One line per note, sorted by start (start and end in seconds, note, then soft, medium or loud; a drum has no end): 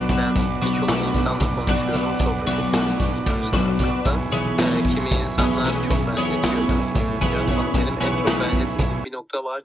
0.00 0.21 B1 medium
0.00 4.05 B1 medium
0.00 4.01 D4 medium
0.00 4.01 F#4 medium
0.00 9.04 B4 medium
0.00 4.01 D5 medium
0.09 0.43 F#3 medium
0.09 0.43 B3 medium
0.09 0.44 D4 medium
0.09 0.44 F#4 medium
0.09 kick medium
0.09 closed hi-hat medium
0.09 low conga loud
0.35 0.54 B1 medium
0.35 kick loud
0.35 closed hi-hat medium
0.35 high conga loud
0.62 0.81 B1 medium
0.62 0.87 F#3 medium
0.62 0.88 B3 medium
0.62 0.88 D4 medium
0.62 0.88 F#4 medium
0.62 closed hi-hat medium
0.76 low conga medium
0.88 1.08 B1 medium
0.88 1.23 F#3 medium
0.88 1.23 B3 medium
0.88 1.23 D4 medium
0.88 1.23 F#4 medium
0.88 snare loud
0.88 closed hi-hat loud
1.02 high conga medium
1.02 low conga soft
1.14 1.34 B1 medium
1.14 kick medium
1.14 snare soft
1.14 closed hi-hat medium
1.29 low conga soft
1.40 1.60 B1 medium
1.40 kick loud
1.40 snare soft
1.40 closed hi-hat medium
1.40 low conga loud
1.67 1.86 B1 medium
1.67 1.94 F#3 medium
1.67 1.94 B3 medium
1.67 1.94 D4 medium
1.67 1.95 F#4 medium
1.67 kick medium
1.67 closed hi-hat medium
1.67 high conga medium
1.93 2.13 B1 medium
1.93 2.29 F#3 medium
1.93 2.29 B3 medium
1.93 2.29 D4 medium
1.93 2.29 F#4 medium
1.93 closed hi-hat medium
1.93 low conga medium
2.19 2.39 B1 medium
2.19 kick loud
2.19 closed hi-hat medium
2.19 high conga medium
2.19 low conga soft
2.46 2.66 B1 medium
2.46 2.73 F#3 medium
2.46 2.73 B3 medium
2.46 2.73 D4 medium
2.46 2.73 F#4 loud
2.46 closed hi-hat medium
2.46 low conga soft
2.60 low conga medium
2.73 2.92 B1 medium
2.73 3.08 F#3 medium
2.73 3.08 B3 medium
2.73 3.08 D4 medium
2.73 3.08 F#4 medium
2.73 snare loud
2.73 closed hi-hat medium
2.87 high conga medium
3.00 3.19 B1 medium
3.00 kick medium
3.00 snare soft
3.00 closed hi-hat medium
3.00 low conga soft
3.26 3.45 A2 medium
3.26 kick medium
3.26 closed hi-hat medium
3.26 low conga medium
3.52 3.90 B1 medium
3.52 3.79 F#3 medium
3.52 3.79 B3 medium
3.52 3.80 D4 medium
3.52 3.79 F#4 medium
3.52 kick medium
3.52 snare soft
3.52 closed hi-hat medium
3.52 high conga medium
3.68 low conga soft
3.79 4.06 F#3 medium
3.79 4.06 B3 medium
3.79 4.06 D4 medium
3.79 4.06 F#4 medium
3.79 kick medium
3.79 closed hi-hat medium
3.79 low conga medium
4.05 4.25 B1 medium
4.05 9.04 B1 medium
4.05 9.04 E4 medium
4.05 9.04 G#4 medium
4.05 9.04 C#5 medium
4.05 kick loud
4.05 closed hi-hat medium
4.05 high conga medium
4.31 4.51 B1 medium
4.31 4.58 E3 medium
4.31 4.58 B3 medium
4.31 4.59 C#4 medium
4.31 4.59 G#4 medium
4.31 closed hi-hat medium
4.46 low conga medium
4.58 4.77 B1 medium
4.58 4.93 E3 medium
4.58 4.93 B3 medium
4.58 4.93 C#4 medium
4.58 4.94 G#4 medium
4.58 snare loud
4.58 closed hi-hat medium
4.71 high conga medium
4.71 low conga soft
4.84 5.03 B1 medium
4.84 kick medium
4.84 closed hi-hat medium
4.98 low conga soft
5.11 5.30 B1 medium
5.11 kick medium
5.11 closed hi-hat medium
5.11 low conga medium
5.37 5.57 B1 medium
5.37 5.63 E3 medium
5.37 5.64 B3 medium
5.37 5.64 C#4 medium
5.37 5.64 G#4 medium
5.37 kick medium
5.37 closed hi-hat medium
5.37 high conga medium
5.64 5.83 B1 medium
5.64 5.98 E3 medium
5.64 5.99 B3 medium
5.64 5.99 C#4 medium
5.64 5.99 G#4 medium
5.64 snare soft
5.64 closed hi-hat medium
5.90 6.09 B1 medium
5.90 kick loud
5.90 closed hi-hat medium
5.90 high conga medium
6.17 6.36 B1 medium
6.17 6.41 E3 medium
6.17 6.42 B3 medium
6.17 6.43 C#4 medium
6.17 6.43 G#4 medium
6.17 closed hi-hat medium
6.29 low conga medium
6.42 6.62 B1 medium
6.42 6.77 E3 medium
6.42 6.77 B3 medium
6.42 6.78 C#4 medium
6.42 6.78 G#4 medium
6.42 snare loud
6.42 closed hi-hat loud
6.55 low conga soft
6.69 6.88 B1 medium
6.69 kick medium
6.69 closed hi-hat medium
6.95 7.14 A2 medium
6.95 kick loud
6.95 closed hi-hat medium
6.95 low conga medium
7.21 7.59 B1 medium
7.21 7.46 E3 medium
7.21 7.47 B3 medium
7.21 7.48 C#4 medium
7.21 7.48 G#4 medium
7.21 kick medium
7.21 closed hi-hat medium
7.21 high conga medium
7.47 7.82 E3 medium
7.47 7.82 B3 medium
7.47 7.83 C#4 medium
7.47 7.83 G#4 medium
7.47 kick medium
7.47 closed hi-hat medium
7.47 low conga medium
7.74 7.93 B1 medium
7.74 kick loud
7.74 closed hi-hat medium
7.74 high conga medium
8.01 8.20 B1 medium
8.01 8.25 E3 medium
8.01 8.25 B3 medium
8.01 8.26 C#4 medium
8.01 8.26 G#4 medium
8.01 closed hi-hat medium
8.13 low conga medium
8.26 8.45 B1 loud
8.26 8.61 E3 medium
8.26 8.61 B3 medium
8.26 8.61 C#4 medium
8.26 8.61 G#4 medium
8.26 snare loud
8.26 closed hi-hat medium
8.39 high conga medium
8.39 low conga soft
8.53 8.72 B1 medium
8.53 kick medium
8.53 closed hi-hat medium
8.66 low conga soft
8.79 8.98 B1 medium
8.79 kick loud
8.79 closed hi-hat medium
8.79 low conga loud